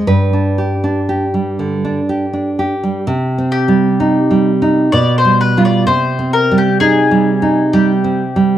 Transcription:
<<
  \new Staff \with { instrumentName = "Mandolin" } { \time 3/4 \key c \minor \tempo 4 = 64 r2. | r8 g'4. d''16 c''16 b'16 d''16 | c''8 bes'16 g'16 aes'4 g'4 | }
  \new Staff \with { instrumentName = "Nylon-string guitar" } { \time 3/4 \key c \minor << { b'2~ b'8 r8 | r2. | r2. | } \\ { g,16 d'16 g'16 d'16 g'16 g16 d16 d'16 g'16 d'16 g'16 g16 | \tuplet 3/2 { c8 c'8 g8 ees'8 g8 ees'8 b,8 g8 <g f'>8 } | \tuplet 3/2 { c8 c'8 g8 ees'8 g8 ees'8 g8 c'8 g8 } | } >> }
>>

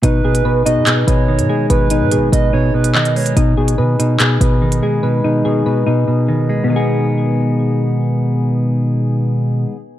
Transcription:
<<
  \new Staff \with { instrumentName = "Soft synth lead" } { \time 4/4 \key gis \minor \tempo 4 = 144 b'4. dis''4 cis''4. | b'4. dis''8 cis''8 b'8 dis''8 cis''8 | r1 | r1 |
r1 | r1 | }
  \new Staff \with { instrumentName = "Synth keys" } { \time 4/4 \key gis \minor dis'8 gis'8 b'8 dis'8 gis'8 b'4 gis'8 | b'8 dis'8 gis'8 b'8 dis'2 | dis'8 gis'8 b'8 dis'8 gis'8 b'4 gis'8 | b'8 dis'8 gis'8 b'8 dis'2 |
<b dis' gis'>1~ | <b dis' gis'>1 | }
  \new Staff \with { instrumentName = "Clean electric guitar" } { \clef bass \time 4/4 \key gis \minor b,8 b,8 b,8 b,8 b,8 b,8 dis8 gis8 | b,8 b,8 b,8 b,8 b,8 b,8 dis8 gis8 | b,8 b,8 b,8 b,8 b,8 b,8 dis8 gis8 | b,8 b,8 b,8 b,8 b,8 b,8 dis8 gis8 |
<b, dis gis b>1~ | <b, dis gis b>1 | }
  \new Staff \with { instrumentName = "808-style bass" } { \clef bass \time 4/4 \key gis \minor gis,,4.~ gis,,16 gis,8. gis,,8. gis,16 r8 | gis,,8. gis,16. gis,,16. gis,,4. r4 | gis,,4 dis8 r4 gis,,4 r8 | r1 |
r1 | r1 | }
  \new DrumStaff \with { instrumentName = "Drums" } \drummode { \time 4/4 hh8. hh16 r8 hh8 <hc hh>8 hh8 r16 hh8. | hh8 hh8 hh8 hh8 r8. hh16 hc16 hh16 hho16 hh16 | hh8. hh16 r8 hh8 <hc hh>8 hh8 r16 hh8. | r4 r4 r4 r4 |
r4 r4 r4 r4 | r4 r4 r4 r4 | }
>>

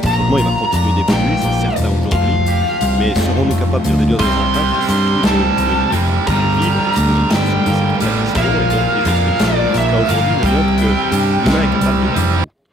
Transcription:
<<
  \new Staff \with { instrumentName = "Lead electric guitar" } { \time 6/8 \key bes \lydian \tempo 4. = 58 bes''4 bes''8 g''4 r8 | f''2 r4 | c'''4 c'''8 a''4 r8 | bes''4 bes''8 g''4 r8 |
f''4 f''8 d''8 e''8 f''8 | g''2~ g''8 r8 | }
  \new Staff \with { instrumentName = "Clean electric guitar" } { \clef bass \time 6/8 \key bes \lydian bes,8 f'8 d'8 f8 bes8 f8 | f8 g'8 c'8 f8 a8 f8 | c8 g'8 d'8 e8 c'8 e8 | g8 g'8 d'8 g8 bes8 g8 |
bes,8 f'8 d'8 f8 bes8 f8 | c8 e'8 d'8 e8 g8 e8 | }
  \new Staff \with { instrumentName = "Distorted electric guitar" } { \clef bass \time 6/8 \key bes \lydian r2. | r2. | <c g c'>2~ <c g c'>8 <c g c'>8 | <g, d g>2~ <g, d g>8 <g, d g>8 |
<bes, f bes>2~ <bes, f bes>8 <bes, f bes>8 | <c g c'>2~ <c g c'>8 <c g c'>8 | }
  \new Staff \with { instrumentName = "Picked electric bass" } { \clef bass \time 6/8 \key bes \lydian bes,,4 f,8 bes,,8 bes,,8 e,,8 | f,,4 c,8 f,,8 f,,8 d,8 | c,4 g,8 c,8 c,8 f,,8 | g,,4 d,8 g,,8 g,,8 a,,8 |
bes,,4 f,8 bes,,8 bes,,8 g,,8 | c,4 g,8 c,8 c,8 f,,8 | }
  \new DrumStaff \with { instrumentName = "Drums" } \drummode { \time 6/8 <hh bd>8 hh8 hh8 <hh sn>8 hh8 hh8 | <hh bd>8 hh8 hh8 <hh bd sn>8 hh8 hh8 | <hh bd>8 hh8 hh8 <hh sn>8 hh8 hh8 | <hh bd>8 hh8 hh8 <hh sn>8 hh8 hh8 |
<hh bd>8 hh8 hh8 <hh sn>8 hh8 hh8 | <hh bd>8 hh8 hh8 <hh bd sn>8 hh8 hh8 | }
>>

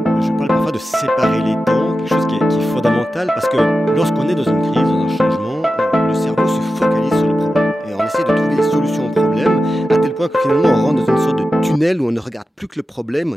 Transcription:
<<
  \new Staff \with { instrumentName = "Steel pan" } { \time 4/4 \key a \minor \tempo 4 = 102 r8. c''16 r8 e''16 c''16 e''16 r8 c''16 r8 c''16 r16 | r8. d''16 r8 e''16 c''16 d''16 r16 a'16 r4 r16 | r8. c''16 r8 e''16 c''16 e''16 r8 c''16 r8 c''16 r16 | r8. d''16 r8 e''16 c''16 d''16 r16 a'16 r8. a'16 r16 |
a'16 r8 a'16 r8 c''16 a'16 a'16 r8 g'16 r4 | }
  \new Staff \with { instrumentName = "Synth stab" } { \time 4/4 \key a \minor <e a c' a'>8. <e a c' a'>16 r4 <e a c' a'>8. <e a c' a'>8. <e a c' a'>8 | <e a d' a'>8. <e a d' a'>16 r4 <e a d' a'>8. <e a d' a'>8. <e a d' a'>8 | <e a c' a'>8. <e a c' a'>16 r4 <e a c' a'>8. <e a c' a'>8. <e a c' a'>8 | <e a d' a'>8. <e a d' a'>16 r4 <e a d' a'>8. <e a d' a'>8. <e a d' a'>8 |
<e a c' a'>8. <e a c' a'>16 r4 <e a c' a'>8. <e a c' a'>8. <e a c' a'>8 | }
>>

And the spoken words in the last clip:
je parle parfois de séparer les temps, quelque chose qui est, fondamental, parce que lorsqu'on est dans une crise, dans un changement, le cerveau se focalise sur le problème. Et on essaie de trouver des solutions au problème, à tel point que finalement on rentre dans une sorte de tunnel où on ne regarde plus que le problème, on